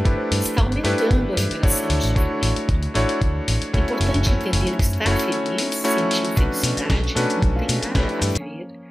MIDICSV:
0, 0, Header, 1, 5, 480
1, 0, Start_track
1, 0, Key_signature, 2, "minor"
1, 0, Tempo, 526316
1, 52, Time_signature, 4, 2, 24, 8
1, 7638, End_track
2, 0, Start_track
2, 0, Title_t, "Electric grand piano"
2, 0, Program_c, 0, 2
2, 41, Note_on_c, 0, 57, 74
2, 46, Note_on_c, 0, 62, 67
2, 50, Note_on_c, 0, 64, 68
2, 55, Note_on_c, 0, 67, 68
2, 60, Note_on_c, 0, 71, 82
2, 739, Note_off_c, 0, 57, 0
2, 741, Note_off_c, 0, 62, 0
2, 743, Note_off_c, 0, 64, 0
2, 746, Note_off_c, 0, 67, 0
2, 748, Note_off_c, 0, 71, 0
2, 761, Note_on_c, 0, 57, 79
2, 765, Note_on_c, 0, 62, 75
2, 770, Note_on_c, 0, 64, 74
2, 774, Note_on_c, 0, 67, 73
2, 780, Note_on_c, 0, 71, 92
2, 1459, Note_off_c, 0, 57, 0
2, 1461, Note_off_c, 0, 62, 0
2, 1463, Note_off_c, 0, 64, 0
2, 1465, Note_off_c, 0, 67, 0
2, 1468, Note_off_c, 0, 71, 0
2, 1486, Note_on_c, 0, 57, 85
2, 1488, Note_on_c, 0, 62, 75
2, 1491, Note_on_c, 0, 64, 76
2, 1493, Note_on_c, 0, 66, 75
2, 1495, Note_on_c, 0, 73, 91
2, 1941, Note_off_c, 0, 57, 0
2, 1942, Note_off_c, 0, 62, 0
2, 1944, Note_off_c, 0, 64, 0
2, 1945, Note_off_c, 0, 66, 0
2, 1946, Note_off_c, 0, 73, 0
2, 1962, Note_on_c, 0, 57, 75
2, 1967, Note_on_c, 0, 62, 70
2, 1971, Note_on_c, 0, 64, 70
2, 1976, Note_on_c, 0, 66, 70
2, 1981, Note_on_c, 0, 73, 85
2, 2659, Note_off_c, 0, 57, 0
2, 2662, Note_off_c, 0, 62, 0
2, 2664, Note_off_c, 0, 64, 0
2, 2666, Note_off_c, 0, 66, 0
2, 2669, Note_off_c, 0, 73, 0
2, 2683, Note_on_c, 0, 57, 83
2, 2688, Note_on_c, 0, 62, 75
2, 2693, Note_on_c, 0, 64, 75
2, 2698, Note_on_c, 0, 66, 75
2, 2701, Note_on_c, 0, 73, 91
2, 3380, Note_off_c, 0, 57, 0
2, 3382, Note_off_c, 0, 62, 0
2, 3385, Note_off_c, 0, 64, 0
2, 3387, Note_off_c, 0, 66, 0
2, 3389, Note_off_c, 0, 73, 0
2, 3406, Note_on_c, 0, 57, 85
2, 3409, Note_on_c, 0, 61, 76
2, 3412, Note_on_c, 0, 64, 76
2, 3414, Note_on_c, 0, 66, 74
2, 3417, Note_on_c, 0, 73, 93
2, 3861, Note_off_c, 0, 57, 0
2, 3863, Note_off_c, 0, 61, 0
2, 3864, Note_off_c, 0, 64, 0
2, 3865, Note_off_c, 0, 66, 0
2, 3867, Note_off_c, 0, 73, 0
2, 3883, Note_on_c, 0, 57, 74
2, 3888, Note_on_c, 0, 61, 70
2, 3893, Note_on_c, 0, 64, 68
2, 3896, Note_on_c, 0, 66, 68
2, 3901, Note_on_c, 0, 73, 82
2, 4580, Note_off_c, 0, 57, 0
2, 4582, Note_off_c, 0, 61, 0
2, 4585, Note_off_c, 0, 64, 0
2, 4586, Note_off_c, 0, 66, 0
2, 4589, Note_off_c, 0, 73, 0
2, 4603, Note_on_c, 0, 57, 79
2, 4608, Note_on_c, 0, 61, 73
2, 4612, Note_on_c, 0, 64, 74
2, 4617, Note_on_c, 0, 66, 74
2, 4621, Note_on_c, 0, 73, 89
2, 5300, Note_off_c, 0, 57, 0
2, 5302, Note_off_c, 0, 61, 0
2, 5304, Note_off_c, 0, 64, 0
2, 5307, Note_off_c, 0, 66, 0
2, 5309, Note_off_c, 0, 73, 0
2, 5326, Note_on_c, 0, 57, 82
2, 5329, Note_on_c, 0, 61, 76
2, 5330, Note_on_c, 0, 64, 75
2, 5333, Note_on_c, 0, 66, 75
2, 5335, Note_on_c, 0, 73, 90
2, 5781, Note_off_c, 0, 57, 0
2, 5783, Note_off_c, 0, 61, 0
2, 5783, Note_off_c, 0, 64, 0
2, 5785, Note_off_c, 0, 66, 0
2, 5786, Note_off_c, 0, 73, 0
2, 5801, Note_on_c, 0, 57, 72
2, 5807, Note_on_c, 0, 61, 69
2, 5811, Note_on_c, 0, 62, 67
2, 5816, Note_on_c, 0, 66, 69
2, 5820, Note_on_c, 0, 71, 82
2, 6499, Note_off_c, 0, 57, 0
2, 6502, Note_off_c, 0, 61, 0
2, 6504, Note_off_c, 0, 62, 0
2, 6506, Note_off_c, 0, 66, 0
2, 6508, Note_off_c, 0, 71, 0
2, 6522, Note_on_c, 0, 57, 81
2, 6526, Note_on_c, 0, 61, 74
2, 6531, Note_on_c, 0, 62, 73
2, 6536, Note_on_c, 0, 66, 76
2, 6540, Note_on_c, 0, 71, 89
2, 7219, Note_off_c, 0, 57, 0
2, 7221, Note_off_c, 0, 61, 0
2, 7224, Note_off_c, 0, 62, 0
2, 7226, Note_off_c, 0, 66, 0
2, 7228, Note_off_c, 0, 71, 0
2, 7247, Note_on_c, 0, 57, 82
2, 7249, Note_on_c, 0, 62, 76
2, 7251, Note_on_c, 0, 64, 77
2, 7254, Note_on_c, 0, 67, 73
2, 7256, Note_on_c, 0, 71, 91
2, 7638, Note_off_c, 0, 57, 0
2, 7638, Note_off_c, 0, 62, 0
2, 7638, Note_off_c, 0, 64, 0
2, 7638, Note_off_c, 0, 67, 0
2, 7638, Note_off_c, 0, 71, 0
2, 7638, End_track
3, 0, Start_track
3, 0, Title_t, "Picked electric bass"
3, 0, Program_c, 1, 34
3, 51, Note_on_c, 1, 31, 93
3, 129, Note_off_c, 1, 31, 0
3, 288, Note_on_c, 1, 43, 85
3, 368, Note_off_c, 1, 43, 0
3, 530, Note_on_c, 1, 31, 92
3, 685, Note_off_c, 1, 31, 0
3, 770, Note_on_c, 1, 43, 77
3, 849, Note_off_c, 1, 43, 0
3, 1010, Note_on_c, 1, 31, 94
3, 1130, Note_off_c, 1, 31, 0
3, 1251, Note_on_c, 1, 43, 93
3, 1329, Note_off_c, 1, 43, 0
3, 1491, Note_on_c, 1, 31, 92
3, 1569, Note_off_c, 1, 31, 0
3, 1732, Note_on_c, 1, 38, 92
3, 1810, Note_off_c, 1, 38, 0
3, 1855, Note_on_c, 1, 33, 88
3, 1928, Note_off_c, 1, 33, 0
3, 1972, Note_on_c, 1, 38, 93
3, 2050, Note_off_c, 1, 38, 0
3, 2213, Note_on_c, 1, 33, 85
3, 2290, Note_off_c, 1, 33, 0
3, 2452, Note_on_c, 1, 38, 93
3, 2605, Note_off_c, 1, 38, 0
3, 2693, Note_on_c, 1, 33, 80
3, 2770, Note_off_c, 1, 33, 0
3, 2933, Note_on_c, 1, 38, 92
3, 3086, Note_off_c, 1, 38, 0
3, 3174, Note_on_c, 1, 33, 89
3, 3251, Note_off_c, 1, 33, 0
3, 3413, Note_on_c, 1, 38, 92
3, 3490, Note_off_c, 1, 38, 0
3, 3652, Note_on_c, 1, 30, 91
3, 3730, Note_off_c, 1, 30, 0
3, 3776, Note_on_c, 1, 30, 89
3, 3849, Note_off_c, 1, 30, 0
3, 3893, Note_on_c, 1, 42, 94
3, 3970, Note_off_c, 1, 42, 0
3, 4132, Note_on_c, 1, 30, 86
3, 4210, Note_off_c, 1, 30, 0
3, 4373, Note_on_c, 1, 42, 91
3, 4526, Note_off_c, 1, 42, 0
3, 4611, Note_on_c, 1, 30, 80
3, 4690, Note_off_c, 1, 30, 0
3, 5812, Note_on_c, 1, 35, 95
3, 5890, Note_off_c, 1, 35, 0
3, 6049, Note_on_c, 1, 47, 84
3, 6128, Note_off_c, 1, 47, 0
3, 6292, Note_on_c, 1, 35, 91
3, 6445, Note_off_c, 1, 35, 0
3, 6531, Note_on_c, 1, 47, 77
3, 6609, Note_off_c, 1, 47, 0
3, 6771, Note_on_c, 1, 35, 95
3, 6925, Note_off_c, 1, 35, 0
3, 7014, Note_on_c, 1, 47, 91
3, 7091, Note_off_c, 1, 47, 0
3, 7251, Note_on_c, 1, 35, 91
3, 7329, Note_off_c, 1, 35, 0
3, 7494, Note_on_c, 1, 43, 90
3, 7571, Note_off_c, 1, 43, 0
3, 7638, End_track
4, 0, Start_track
4, 0, Title_t, "Muted picked electric bass strokes"
4, 412, Note_on_c, 9, 29, 40
4, 503, Note_off_c, 9, 29, 0
4, 1136, Note_on_c, 9, 29, 39
4, 1227, Note_off_c, 9, 29, 0
4, 1375, Note_on_c, 9, 29, 41
4, 1466, Note_off_c, 9, 29, 0
4, 2336, Note_on_c, 9, 29, 40
4, 2428, Note_off_c, 9, 29, 0
4, 3298, Note_on_c, 9, 29, 41
4, 3389, Note_off_c, 9, 29, 0
4, 4256, Note_on_c, 9, 29, 41
4, 4348, Note_off_c, 9, 29, 0
4, 6175, Note_on_c, 9, 29, 41
4, 6266, Note_off_c, 9, 29, 0
4, 7136, Note_on_c, 9, 29, 41
4, 7228, Note_off_c, 9, 29, 0
4, 7638, End_track
5, 0, Start_track
5, 0, Title_t, "Drums"
5, 50, Note_on_c, 9, 36, 103
5, 50, Note_on_c, 9, 42, 60
5, 141, Note_off_c, 9, 36, 0
5, 141, Note_off_c, 9, 42, 0
5, 290, Note_on_c, 9, 46, 91
5, 381, Note_off_c, 9, 46, 0
5, 415, Note_on_c, 9, 42, 48
5, 506, Note_off_c, 9, 42, 0
5, 530, Note_on_c, 9, 36, 107
5, 531, Note_on_c, 9, 42, 59
5, 621, Note_off_c, 9, 36, 0
5, 622, Note_off_c, 9, 42, 0
5, 657, Note_on_c, 9, 42, 32
5, 748, Note_off_c, 9, 42, 0
5, 772, Note_on_c, 9, 46, 78
5, 863, Note_off_c, 9, 46, 0
5, 895, Note_on_c, 9, 42, 46
5, 987, Note_off_c, 9, 42, 0
5, 1010, Note_on_c, 9, 36, 104
5, 1012, Note_on_c, 9, 42, 62
5, 1102, Note_off_c, 9, 36, 0
5, 1103, Note_off_c, 9, 42, 0
5, 1252, Note_on_c, 9, 46, 94
5, 1343, Note_off_c, 9, 46, 0
5, 1377, Note_on_c, 9, 42, 49
5, 1468, Note_off_c, 9, 42, 0
5, 1491, Note_on_c, 9, 36, 106
5, 1492, Note_on_c, 9, 42, 58
5, 1582, Note_off_c, 9, 36, 0
5, 1584, Note_off_c, 9, 42, 0
5, 1617, Note_on_c, 9, 42, 32
5, 1708, Note_off_c, 9, 42, 0
5, 1732, Note_on_c, 9, 46, 83
5, 1823, Note_off_c, 9, 46, 0
5, 1857, Note_on_c, 9, 42, 48
5, 1948, Note_off_c, 9, 42, 0
5, 1971, Note_on_c, 9, 36, 106
5, 1974, Note_on_c, 9, 42, 62
5, 2063, Note_off_c, 9, 36, 0
5, 2066, Note_off_c, 9, 42, 0
5, 2214, Note_on_c, 9, 46, 92
5, 2305, Note_off_c, 9, 46, 0
5, 2338, Note_on_c, 9, 42, 48
5, 2430, Note_off_c, 9, 42, 0
5, 2452, Note_on_c, 9, 36, 102
5, 2453, Note_on_c, 9, 42, 62
5, 2543, Note_off_c, 9, 36, 0
5, 2544, Note_off_c, 9, 42, 0
5, 2577, Note_on_c, 9, 42, 34
5, 2668, Note_off_c, 9, 42, 0
5, 2693, Note_on_c, 9, 46, 81
5, 2784, Note_off_c, 9, 46, 0
5, 2819, Note_on_c, 9, 42, 48
5, 2910, Note_off_c, 9, 42, 0
5, 2932, Note_on_c, 9, 36, 102
5, 2934, Note_on_c, 9, 42, 62
5, 3024, Note_off_c, 9, 36, 0
5, 3026, Note_off_c, 9, 42, 0
5, 3173, Note_on_c, 9, 46, 94
5, 3265, Note_off_c, 9, 46, 0
5, 3298, Note_on_c, 9, 42, 51
5, 3390, Note_off_c, 9, 42, 0
5, 3412, Note_on_c, 9, 36, 102
5, 3415, Note_on_c, 9, 42, 64
5, 3503, Note_off_c, 9, 36, 0
5, 3506, Note_off_c, 9, 42, 0
5, 3538, Note_on_c, 9, 42, 34
5, 3630, Note_off_c, 9, 42, 0
5, 3655, Note_on_c, 9, 46, 82
5, 3746, Note_off_c, 9, 46, 0
5, 3778, Note_on_c, 9, 42, 52
5, 3870, Note_off_c, 9, 42, 0
5, 3893, Note_on_c, 9, 36, 105
5, 3895, Note_on_c, 9, 42, 64
5, 3984, Note_off_c, 9, 36, 0
5, 3986, Note_off_c, 9, 42, 0
5, 4019, Note_on_c, 9, 42, 35
5, 4110, Note_off_c, 9, 42, 0
5, 4132, Note_on_c, 9, 46, 97
5, 4224, Note_off_c, 9, 46, 0
5, 4258, Note_on_c, 9, 42, 52
5, 4349, Note_off_c, 9, 42, 0
5, 4372, Note_on_c, 9, 36, 104
5, 4374, Note_on_c, 9, 42, 61
5, 4464, Note_off_c, 9, 36, 0
5, 4465, Note_off_c, 9, 42, 0
5, 4499, Note_on_c, 9, 42, 35
5, 4590, Note_off_c, 9, 42, 0
5, 4614, Note_on_c, 9, 46, 82
5, 4705, Note_off_c, 9, 46, 0
5, 4738, Note_on_c, 9, 42, 51
5, 4829, Note_off_c, 9, 42, 0
5, 4853, Note_on_c, 9, 42, 64
5, 4945, Note_off_c, 9, 42, 0
5, 4978, Note_on_c, 9, 42, 34
5, 5069, Note_off_c, 9, 42, 0
5, 5093, Note_on_c, 9, 46, 91
5, 5184, Note_off_c, 9, 46, 0
5, 5217, Note_on_c, 9, 42, 54
5, 5308, Note_off_c, 9, 42, 0
5, 5333, Note_on_c, 9, 42, 63
5, 5424, Note_off_c, 9, 42, 0
5, 5457, Note_on_c, 9, 42, 35
5, 5548, Note_off_c, 9, 42, 0
5, 5572, Note_on_c, 9, 46, 85
5, 5663, Note_off_c, 9, 46, 0
5, 5696, Note_on_c, 9, 42, 54
5, 5787, Note_off_c, 9, 42, 0
5, 5812, Note_on_c, 9, 36, 108
5, 5813, Note_on_c, 9, 42, 62
5, 5814, Note_on_c, 9, 69, 30
5, 5903, Note_off_c, 9, 36, 0
5, 5904, Note_off_c, 9, 42, 0
5, 5906, Note_off_c, 9, 69, 0
5, 6051, Note_on_c, 9, 46, 102
5, 6053, Note_on_c, 9, 69, 72
5, 6142, Note_off_c, 9, 46, 0
5, 6144, Note_off_c, 9, 69, 0
5, 6177, Note_on_c, 9, 42, 52
5, 6179, Note_on_c, 9, 69, 42
5, 6268, Note_off_c, 9, 42, 0
5, 6270, Note_off_c, 9, 69, 0
5, 6291, Note_on_c, 9, 36, 109
5, 6294, Note_on_c, 9, 38, 114
5, 6294, Note_on_c, 9, 42, 63
5, 6295, Note_on_c, 9, 69, 32
5, 6382, Note_off_c, 9, 36, 0
5, 6385, Note_off_c, 9, 38, 0
5, 6385, Note_off_c, 9, 42, 0
5, 6386, Note_off_c, 9, 69, 0
5, 6418, Note_on_c, 9, 42, 35
5, 6509, Note_off_c, 9, 42, 0
5, 6535, Note_on_c, 9, 46, 84
5, 6537, Note_on_c, 9, 69, 73
5, 6626, Note_off_c, 9, 46, 0
5, 6628, Note_off_c, 9, 69, 0
5, 6658, Note_on_c, 9, 42, 50
5, 6659, Note_on_c, 9, 69, 40
5, 6749, Note_off_c, 9, 42, 0
5, 6750, Note_off_c, 9, 69, 0
5, 6771, Note_on_c, 9, 36, 110
5, 6773, Note_on_c, 9, 42, 63
5, 6775, Note_on_c, 9, 69, 31
5, 6862, Note_off_c, 9, 36, 0
5, 6865, Note_off_c, 9, 42, 0
5, 6866, Note_off_c, 9, 69, 0
5, 7013, Note_on_c, 9, 46, 98
5, 7015, Note_on_c, 9, 69, 73
5, 7105, Note_off_c, 9, 46, 0
5, 7106, Note_off_c, 9, 69, 0
5, 7137, Note_on_c, 9, 42, 53
5, 7139, Note_on_c, 9, 69, 43
5, 7228, Note_off_c, 9, 42, 0
5, 7230, Note_off_c, 9, 69, 0
5, 7251, Note_on_c, 9, 36, 112
5, 7254, Note_on_c, 9, 42, 64
5, 7255, Note_on_c, 9, 38, 114
5, 7255, Note_on_c, 9, 69, 31
5, 7342, Note_off_c, 9, 36, 0
5, 7345, Note_off_c, 9, 42, 0
5, 7346, Note_off_c, 9, 38, 0
5, 7347, Note_off_c, 9, 69, 0
5, 7378, Note_on_c, 9, 42, 34
5, 7469, Note_off_c, 9, 42, 0
5, 7495, Note_on_c, 9, 46, 88
5, 7496, Note_on_c, 9, 69, 76
5, 7586, Note_off_c, 9, 46, 0
5, 7587, Note_off_c, 9, 69, 0
5, 7638, End_track
0, 0, End_of_file